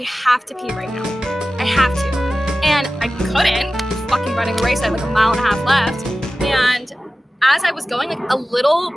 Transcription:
0.53 0.91 F#4 medium
0.69 1.19 B1 medium
0.69 high bongo medium
0.69 high conga soft
0.69 high timbale medium
0.69 long guiro medium
0.69 claves medium
0.69 maracas medium
0.86 1.16 A3 medium
0.86 1.16 A4 medium
0.86 1.24 A4 medium
0.86 high bongo soft
0.86 high conga soft
0.86 maracas soft
1.04 high bongo medium
1.04 high conga medium
1.04 high timbale medium
1.04 low timbale medium
1.04 short guiro medium
1.04 maracas medium
1.22 1.72 F#2 medium
1.22 1.52 D4 medium
1.22 1.51 B4 medium
1.22 1.52 D5 medium
1.22 high conga soft
1.22 high timbale medium
1.22 short guiro medium
1.22 claves medium
1.22 maracas soft
1.41 high bongo medium
1.41 high conga soft
1.41 long guiro medium
1.41 maracas medium
1.53 1.62 A#4 medium
1.58 1.73 A3 medium
1.58 1.73 A4 medium
1.58 1.95 B4 medium
1.58 high bongo soft
1.58 high conga soft
1.58 high timbale medium
1.58 maracas soft
1.76 2.60 C#2 medium
1.76 2.06 D4 medium
1.76 2.06 D5 medium
1.76 high bongo soft
1.76 low bongo medium
1.76 high conga medium
1.76 high timbale medium
1.76 low timbale medium
1.76 short guiro medium
1.76 claves medium
1.76 maracas medium
1.94 2.15 C#5 loud
1.94 high bongo soft
1.94 high conga medium
1.94 short guiro medium
1.94 maracas soft
2.12 2.27 C#3 medium
2.12 2.27 C#4 medium
2.12 2.33 B4 loud
2.12 high bongo medium
2.12 high conga soft
2.12 high timbale medium
2.12 long guiro medium
2.12 maracas medium
2.30 2.59 G3 medium
2.30 2.60 G4 medium
2.30 2.84 C#5 medium
2.30 high bongo soft
2.30 high conga soft
2.30 maracas soft
2.47 high bongo medium
2.47 high conga medium
2.47 high timbale medium
2.47 low timbale medium
2.47 short guiro medium
2.47 claves medium
2.47 maracas medium
2.65 2.99 F#2 medium
2.65 2.95 D3 medium
2.65 2.95 D4 medium
2.65 high conga medium
2.65 short guiro medium
2.65 maracas soft
2.83 high bongo medium
2.83 high conga soft
2.83 high timbale medium
2.83 long guiro medium
2.83 maracas medium
3.01 3.18 C2 medium
3.01 3.16 A#3 medium
3.01 3.16 A#4 medium
3.01 high bongo soft
3.01 high conga soft
3.01 high timbale loud
3.01 claves medium
3.01 maracas soft
3.19 4.03 B1 medium
3.19 3.34 F#3 medium
3.19 3.34 F#4 medium
3.19 high bongo soft
3.19 low bongo medium
3.19 high conga medium
3.19 low timbale medium
3.19 short guiro medium
3.19 maracas medium
3.37 3.67 D4 medium
3.37 3.71 F#4 medium
3.37 3.67 D5 medium
3.37 high bongo soft
3.37 high conga medium
3.37 high timbale medium
3.37 short guiro medium
3.37 maracas soft
3.55 high bongo medium
3.55 high conga soft
3.55 high timbale medium
3.55 long guiro medium
3.55 claves medium
3.55 maracas medium
3.73 4.02 A3 medium
3.73 4.02 A4 medium
3.73 4.10 A4 medium
3.73 high bongo soft
3.73 high conga soft
3.73 maracas soft
3.91 high bongo medium
3.91 high conga medium
3.91 high timbale medium
3.91 low timbale medium
3.91 short guiro medium
3.91 maracas medium
4.08 4.58 F#2 medium
4.08 4.38 D4 medium
4.08 4.28 B4 loud
4.08 4.38 D5 medium
4.08 high conga soft
4.08 high timbale medium
4.08 short guiro medium
4.08 claves medium
4.08 maracas soft
4.26 4.44 C#5 loud
4.26 high bongo medium
4.26 high conga soft
4.26 long guiro medium
4.26 maracas medium
4.43 4.59 A3 medium
4.43 4.60 A4 medium
4.43 4.80 B4 medium
4.43 high bongo soft
4.43 high conga soft
4.43 high timbale medium
4.43 maracas soft
4.62 5.46 B1 medium
4.62 4.92 D4 medium
4.62 4.92 D5 medium
4.62 high bongo soft
4.62 low bongo medium
4.62 high conga medium
4.62 high timbale medium
4.62 low timbale medium
4.62 short guiro medium
4.62 claves medium
4.62 maracas medium
4.79 4.95 C#5 medium
4.79 high bongo soft
4.79 high conga medium
4.79 short guiro medium
4.79 maracas soft
4.96 5.13 D3 medium
4.96 5.13 D4 medium
4.96 6.18 B4 medium
4.96 high bongo medium
4.96 high conga soft
4.96 high timbale medium
4.96 long guiro medium
4.96 maracas medium
5.16 5.46 A3 medium
5.16 5.46 A4 medium
5.16 high bongo soft
5.16 high conga soft
5.16 maracas soft
5.33 high bongo medium
5.33 high conga medium
5.33 high timbale medium
5.33 low timbale medium
5.33 short guiro medium
5.33 claves medium
5.33 maracas medium
5.51 5.85 F#2 medium
5.51 5.81 D3 medium
5.51 5.81 D4 medium
5.51 high bongo medium
5.51 high conga medium
5.51 short guiro medium
5.51 maracas soft
5.69 high bongo medium
5.69 high conga medium
5.69 high timbale medium
5.69 long guiro medium
5.69 maracas medium
5.87 6.04 C#2 medium
5.87 6.02 A3 medium
5.87 6.02 A4 medium
5.87 low bongo loud
5.87 low conga medium
5.87 high timbale medium
5.87 claves medium
5.87 maracas soft
6.05 6.37 B1 medium
6.05 6.20 F#3 medium
6.05 6.20 F#4 medium
6.05 low bongo medium
6.05 low conga medium
6.05 low timbale medium
6.05 short guiro medium
6.05 maracas medium
6.22 6.37 D4 medium
6.22 6.38 D5 medium
6.22 low bongo medium
6.22 low conga loud
6.22 high timbale medium
6.22 short guiro medium
6.22 maracas soft
6.39 6.57 B1 medium
6.39 6.57 B3 medium
6.39 6.57 F#4 medium
6.39 6.57 A4 medium
6.39 6.58 B4 medium
6.39 6.58 C#5 medium
6.39 6.58 D5 medium
6.39 low bongo medium
6.39 low conga medium
6.39 low timbale medium
6.39 long guiro medium
6.39 claves medium
6.39 maracas medium

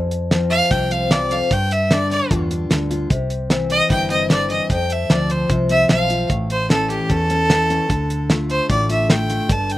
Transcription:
0.00 0.60 F2 medium
0.00 1.10 F2 medium
0.11 closed hi-hat medium
0.31 1.49 F3 medium
0.31 0.90 C4 medium
0.31 snare loud
0.31 closed hi-hat medium
0.50 0.72 F5 loud
0.50 closed hi-hat medium
0.71 1.40 C2 medium
0.71 1.48 C3 medium
0.71 1.49 F4 medium
0.71 0.93 G5 medium
0.71 kick loud
0.71 closed hi-hat medium
0.91 1.49 C4 medium
0.91 1.13 F5 medium
0.91 closed hi-hat medium
1.10 1.30 E2 medium
1.10 1.33 D5 medium
1.10 snare loud
1.10 closed hi-hat medium
1.30 1.50 F2 medium
1.30 1.54 F5 medium
1.30 closed hi-hat medium
1.51 2.20 G2 medium
1.51 2.29 G2 medium
1.51 1.74 G5 medium
1.51 kick loud
1.51 closed hi-hat medium
1.71 1.94 E5 medium
1.71 closed hi-hat medium
1.91 2.69 D3 medium
1.91 2.49 D4 medium
1.91 2.10 D5 medium
1.91 snare loud
1.91 closed hi-hat medium
2.11 2.30 D5 medium
2.11 closed hi-hat medium
2.31 2.65 E2 medium
2.31 3.08 G2 medium
2.31 2.90 F4 medium
2.31 kick loud
2.31 closed hi-hat medium
2.50 3.08 D4 medium
2.50 closed hi-hat medium
2.70 3.05 D2 medium
2.70 3.10 D3 medium
2.70 snare loud
2.70 closed hi-hat medium
2.91 3.08 F4 medium
2.91 closed hi-hat medium
3.10 3.80 C2 medium
3.10 3.50 C3 medium
3.10 kick loud
3.10 closed hi-hat medium
3.30 closed hi-hat medium
3.50 4.30 E3 medium
3.50 4.09 C4 medium
3.50 snare loud
3.50 closed hi-hat medium
3.70 3.90 D#5 loud
3.70 closed hi-hat medium
3.90 4.60 G1 medium
3.90 4.68 G2 medium
3.90 4.70 E4 medium
3.90 4.10 G5 medium
3.90 kick loud
3.90 closed hi-hat medium
4.10 4.68 C4 medium
4.10 4.29 D#5 medium
4.10 closed hi-hat medium
4.30 4.50 D3 medium
4.30 4.49 D5 medium
4.30 snare loud
4.30 closed hi-hat medium
4.50 4.70 E3 medium
4.50 4.69 D#5 medium
4.50 closed hi-hat medium
4.70 5.05 F2 medium
4.70 6.28 F2 medium
4.70 4.94 G5 medium
4.70 kick loud
4.70 closed hi-hat medium
4.90 5.13 E5 medium
4.90 closed hi-hat medium
5.10 5.44 D2 medium
5.10 5.88 F3 medium
5.10 5.69 C4 medium
5.10 5.32 D5 medium
5.10 snare loud
5.10 closed hi-hat medium
5.30 5.50 C5 medium
5.30 closed hi-hat medium
5.49 5.84 C2 medium
5.49 5.90 C3 medium
5.49 6.09 F4 medium
5.49 kick loud
5.49 closed hi-hat medium
5.69 6.28 C4 medium
5.69 5.89 E5 loud
5.69 closed hi-hat medium
5.89 6.24 B1 medium
5.89 6.27 F3 medium
5.89 6.29 F5 medium
5.89 snare loud
5.89 closed hi-hat medium
6.10 6.28 F4 medium
6.10 closed hi-hat medium
6.29 6.99 A1 medium
6.29 7.10 A2 medium
6.29 kick loud
6.29 closed hi-hat medium
6.50 6.70 C5 medium
6.50 closed hi-hat medium
6.69 7.49 E3 medium
6.69 7.09 C#4 medium
6.69 6.89 A4 medium
6.69 snare loud
6.69 closed hi-hat medium
6.90 7.10 G4 medium
6.90 closed hi-hat medium
7.09 7.79 E2 medium
7.09 7.90 E2 medium
7.09 7.29 C#4 medium
7.09 8.26 A4 loud
7.09 kick medium
7.09 closed hi-hat medium
7.30 7.69 C#4 medium
7.30 closed hi-hat medium
7.50 7.88 E3 medium
7.50 snare loud
7.50 closed hi-hat medium
7.70 7.88 C#4 medium
7.70 closed hi-hat medium
7.89 8.59 D2 medium
7.89 9.78 D3 medium
7.89 kick loud
7.89 closed hi-hat medium
8.10 closed hi-hat medium
8.30 9.09 A3 medium
8.30 8.69 F4 medium
8.30 snare loud
8.30 closed hi-hat medium
8.50 8.69 C5 loud
8.50 closed hi-hat medium
8.69 9.39 A1 medium
8.69 9.50 A2 medium
8.69 8.88 F4 medium
8.69 8.89 D5 medium
8.69 kick medium
8.69 closed hi-hat medium
8.90 9.29 F4 medium
8.90 9.09 E5 medium
8.90 closed hi-hat medium
9.10 9.47 A3 medium
9.10 9.53 G5 medium
9.10 snare loud
9.10 closed hi-hat medium
9.30 9.48 F4 medium
9.30 closed hi-hat medium
9.49 9.78 G1 medium
9.49 9.78 G2 medium
9.49 9.73 A5 medium
9.49 kick loud
9.49 closed hi-hat medium
9.70 9.78 G5 loud
9.70 closed hi-hat medium

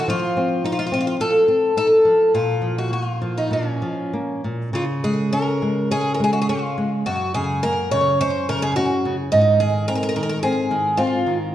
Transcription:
0.08 1.19 F3 medium
0.08 0.64 F4 medium
0.37 0.64 C4 soft
0.64 0.92 D#4 medium
0.64 0.71 F4 medium
0.72 0.78 F4 medium
0.79 0.85 F4 medium
0.87 0.92 F4 medium
0.92 1.19 C4 soft
0.92 0.99 F4 medium
1.01 1.06 F4 medium
1.07 1.14 F4 medium
1.20 1.47 F3 medium
1.20 1.76 A4 medium
1.48 1.76 C4 medium
1.77 2.04 D#4 soft
1.77 2.34 A4 medium
2.05 2.33 F3 soft
2.34 3.50 A#2 medium
2.34 2.78 F4 medium
2.62 2.91 F3 soft
2.78 2.93 F#4 medium
2.91 3.20 A#3 soft
2.91 3.04 F#4 medium
3.04 3.39 F4 medium
3.22 3.51 F3 soft
3.38 3.53 D#4 medium
3.51 3.81 A#2 soft
3.51 4.41 C#4 medium
3.82 4.12 F3 soft
4.13 4.43 A#3 soft
4.44 4.73 A#2 soft
4.73 7.02 C#3 medium
4.73 4.83 F4 medium
5.04 5.32 G#3 soft
5.04 5.32 G#4 medium
5.33 5.61 C#4 soft
5.33 5.91 A#4 medium
5.62 5.90 G#3 soft
5.91 6.19 C#4 soft
5.91 6.14 G#4 medium
6.14 6.23 A#4 medium
6.20 6.48 G#3 soft
6.24 6.32 G#4 medium
6.33 6.41 F#4 medium
6.42 6.49 G#4 medium
6.49 6.77 C#4 medium
6.49 6.89 F4 medium
6.78 7.06 G#3 soft
7.06 9.29 F#2 medium
7.06 7.34 F#4 medium
7.34 7.63 C#3 soft
7.34 7.63 G#4 medium
7.63 7.92 A#3 soft
7.63 7.90 A#4 medium
7.91 8.21 C#3 soft
7.91 8.20 C#5 medium
8.21 8.49 C#4 medium
8.21 8.49 C5 medium
8.49 8.76 C#3 medium
8.49 8.62 A#4 medium
8.62 8.76 G#4 medium
8.76 9.04 C#4 medium
8.76 9.15 F#4 medium
9.05 9.32 C#3 soft
9.32 11.51 G#2 medium
9.32 9.58 D#4 medium
9.60 9.88 D#3 soft
9.60 9.88 G#4 medium
9.88 10.16 C4 medium
9.88 9.94 A#4 medium
9.95 10.02 A#4 medium
10.03 10.08 A#4 medium
10.09 10.15 A#4 medium
10.16 10.43 D#3 medium
10.16 10.22 A#4 medium
10.23 10.28 A#4 medium
10.29 10.38 A#4 medium
10.43 10.70 C4 medium
10.43 11.00 G#4 medium
10.71 10.98 D#3 medium
10.97 11.26 C4 medium
10.97 11.37 F4 medium
11.26 11.54 D#3 soft

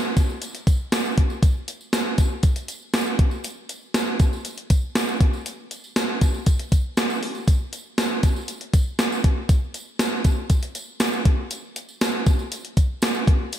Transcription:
0.17 kick loud
0.17 closed hi-hat medium
0.17 tambourine medium
0.30 tambourine soft
0.42 closed hi-hat loud
0.42 tambourine soft
0.55 closed hi-hat medium
0.55 tambourine soft
0.67 kick medium
0.67 closed hi-hat medium
0.67 tambourine medium
0.92 snare loud
0.92 closed hi-hat medium
0.92 tambourine medium
1.05 tambourine medium
1.18 kick loud
1.18 closed hi-hat medium
1.30 tambourine soft
1.43 kick loud
1.43 closed hi-hat loud
1.43 tambourine medium
1.68 closed hi-hat medium
1.68 tambourine soft
1.81 tambourine soft
1.93 snare loud
1.93 closed hi-hat medium
1.93 tambourine medium
2.18 kick loud
2.18 closed hi-hat medium
2.18 tambourine medium
2.43 kick loud
2.43 closed hi-hat loud
2.43 tambourine soft
2.56 closed hi-hat medium
2.56 tambourine soft
2.68 closed hi-hat medium
2.68 tambourine medium
2.94 snare loud
2.94 closed hi-hat medium
2.94 tambourine medium
3.06 tambourine medium
3.19 kick loud
3.19 closed hi-hat medium
3.31 tambourine soft
3.44 closed hi-hat loud
3.44 tambourine medium
3.69 closed hi-hat medium
3.69 tambourine soft
3.94 snare loud
3.94 closed hi-hat medium
3.94 tambourine medium
4.19 kick loud
4.19 closed hi-hat medium
4.19 tambourine medium
4.33 tambourine soft
4.45 closed hi-hat loud
4.45 tambourine medium
4.58 closed hi-hat medium
4.70 kick medium
4.70 closed hi-hat medium
4.70 tambourine medium
4.95 snare loud
4.95 closed hi-hat medium
4.95 tambourine loud
4.95 tambourine medium
5.08 tambourine medium
5.21 kick loud
5.21 closed hi-hat medium
5.33 tambourine soft
5.46 closed hi-hat loud
5.46 tambourine medium
5.71 closed hi-hat medium
5.71 tambourine soft
5.84 tambourine soft
5.96 snare loud
5.96 closed hi-hat medium
5.96 tambourine medium
6.21 kick loud
6.21 closed hi-hat medium
6.21 tambourine medium
6.34 tambourine soft
6.46 kick loud
6.46 closed hi-hat loud
6.46 tambourine soft
6.59 closed hi-hat medium
6.59 tambourine soft
6.72 kick medium
6.72 closed hi-hat medium
6.72 tambourine medium
6.97 snare loud
6.97 closed hi-hat medium
6.97 tambourine medium
7.10 tambourine medium
7.23 open hi-hat medium
7.35 tambourine soft
7.47 kick loud
7.47 closed hi-hat loud
7.47 tambourine medium
7.73 closed hi-hat medium
7.73 tambourine soft
7.98 snare loud
7.98 closed hi-hat medium
7.98 tambourine medium
8.23 kick loud
8.23 closed hi-hat medium
8.23 tambourine medium
8.36 tambourine soft
8.48 closed hi-hat loud
8.48 tambourine medium
8.61 closed hi-hat medium
8.73 kick medium
8.73 closed hi-hat medium
8.73 tambourine medium
8.99 snare loud
8.99 closed hi-hat medium
8.99 tambourine medium
9.12 tambourine medium
9.24 kick loud
9.24 closed hi-hat medium
9.49 kick loud
9.49 closed hi-hat loud
9.49 tambourine medium
9.74 closed hi-hat medium
9.74 tambourine medium
9.99 snare loud
9.99 closed hi-hat medium
9.99 tambourine medium
10.24 kick loud
10.24 closed hi-hat medium
10.24 tambourine medium
10.50 kick medium
10.50 closed hi-hat loud
10.50 tambourine medium
10.63 closed hi-hat medium
10.63 tambourine soft
10.75 closed hi-hat medium
10.75 tambourine medium
11.00 snare loud
11.00 closed hi-hat medium
11.00 tambourine medium
11.13 tambourine medium
11.25 kick loud
11.25 closed hi-hat medium
11.50 closed hi-hat loud
11.50 tambourine medium
11.76 closed hi-hat medium
11.76 tambourine soft
11.89 tambourine soft
12.01 snare loud
12.01 closed hi-hat medium
12.01 tambourine medium
12.26 kick loud
12.26 closed hi-hat medium
12.26 tambourine medium
12.39 tambourine soft
12.52 closed hi-hat loud
12.52 tambourine medium
12.65 closed hi-hat medium
12.77 kick medium
12.77 closed hi-hat medium
12.77 tambourine medium
13.02 snare loud
13.02 closed hi-hat medium
13.02 tambourine medium
13.15 tambourine medium
13.27 kick loud
13.27 closed hi-hat medium
13.52 closed hi-hat loud
13.52 tambourine medium

